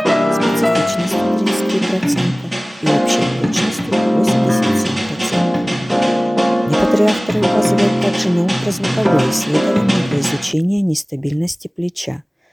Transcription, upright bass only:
X:1
M:3/4
L:1/8
Q:"Swing" 1/4=171
K:Fmix
V:1 name="Upright bass" clef=bass
C,,2 B,,,2 G,,,2 | z4 E, D, | C, z4 z | C, A,, G,, A,,3 |
C, A,, G,, A,,3 | F, D, C, D,3 | z4 z B,, | A,, C, C, z3 |
C, A,, C, C, z2 | z B,, C, B,, z2 |]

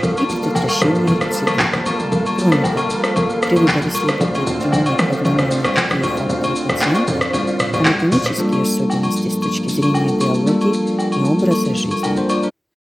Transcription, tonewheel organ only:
X:1
M:4/4
L:1/16
Q:1/4=115
K:Gm
V:1 name="Tonewheel organ"
[ABf] z2 [ABf]3 [ABf]2 [ABf]3 [ABf] z2 [ABf] z | [ABf] z2 [ABf]3 [ABf]2 [ABf]3 [ABf] z2 [ABf] z | [cdf] z2 [cdf]3 [cdf]2 [cdf]3 [cdf] z2 [cdf] z | [cdf] z2 [cdf]3 [cdf]2 [cdf]3 [cdf] z2 [cdf] z |
z16 | z16 |]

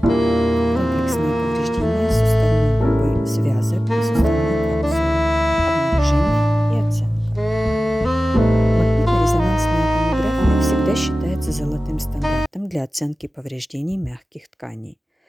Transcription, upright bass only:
X:1
M:4/4
L:1/8
Q:"Swing" 1/4=58
K:Dm
V:1 name="Upright bass" clef=bass
E,,3 E,, A,,,2 A,,2 | D,,2- (3D,, E,, _D,, A,,,2- (3A,,, =D,, E,, | A,,,4 D,,2 ^F,,,2 |]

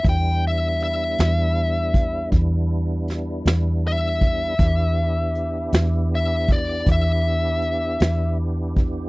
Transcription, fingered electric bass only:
X:1
M:12/8
L:1/8
Q:3/8=53
K:Em
V:1 name="Fingered electric bass" clef=bass
E,,3 E,,3 E,,3 E,,3 | E,,3 E,,3 E,,3 E,,3 |]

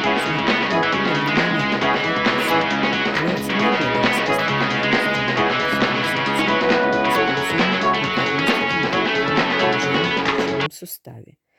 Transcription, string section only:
X:1
M:4/4
L:1/8
Q:"Swing 16ths" 1/4=135
K:C#phr
V:1 name="String section"
[C,G,B,E^d]8- | [C,G,B,E^d]8- | [C,G,B,E^d]8- | [C,G,B,E^d]8 |
[F,CEGA]8- | [F,CEGA]8 |]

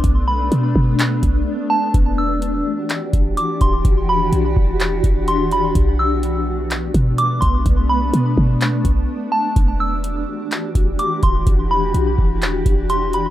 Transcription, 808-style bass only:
X:1
M:4/4
L:1/8
Q:1/4=126
K:Em
V:1 name="808-style bass" clef=bass
B,,,2 B,, B,,2 B,,, z2 | E,,,3 z2 E,,, z D,,, | E,,,2 B,,, E,,,2 E,,,3 | B,,,4- B,,, B,,2 B,,, |
B,,,2 B,, B,,2 B,,, z2 | E,,,3 z2 E,,, z D,,, | E,,,2 B,,, E,,,2 E,,,3 |]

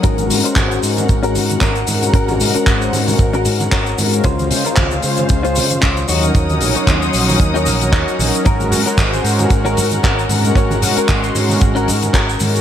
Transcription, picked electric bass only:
X:1
M:4/4
L:1/8
Q:"Swing 16ths" 1/4=114
K:Abmix
V:1 name="Picked electric bass" clef=bass
A,,, A,, A,,, A,, A,,, A,, A,,, A,, | A,,, A,, A,,, A,, A,,, A,, A,,, A,, | D,, D, D,, D, D,, D, D,, E,, | E,, B,,, E,, B,,, E,, B,,, E,, B,,, |
A,,, A,, A,,, A,, A,,, A,, A,,, A,, | A,,, A,, A,,, A,, A,,, A,, A,,, A,, |]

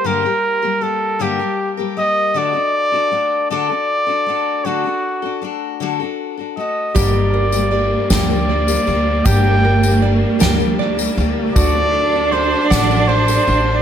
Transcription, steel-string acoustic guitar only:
X:1
M:6/8
L:1/16
Q:3/8=52
K:Gm
V:1 name="Steel-string acoustic guitar"
[G,,D,G,B,GB] [G,B,GB]2 [G,B,GB] [G,B,G]2 [G,,D,G,B,GB] [G,B,GB]2 [G,B,GB] [G,B,GB]2 | [D,A,D^FA] [DFA]2 [DFA] [A,DFA]2 [D,A,DFA] [DFA]2 [DFA] [A,DFA]2 | [D,A,D^FA] [DFA]2 [DFA] [A,DFA]2 [D,A,DFA] [DFA]2 [DFA] [A,FA]2 | [G,,D,G,B,GB] [G,B,GB]2 [G,B,GB] [G,B,GB]2 [G,,D,G,B,GB] [G,B,GB]2 [G,B,GB] [G,B,GB]2 |
[G,,D,G,B,GB] [G,B,GB]2 [G,B,GB] [G,B,GB]2 [G,,D,G,B,GB] [G,B,GB]2 [G,B,GB] [G,B,GB]2 | [D,A,D^FA] [DFA]2 [DFA] [A,DFA]2 [D,A,DFA] [DFA]2 [DFA] [A,DFA]2 |]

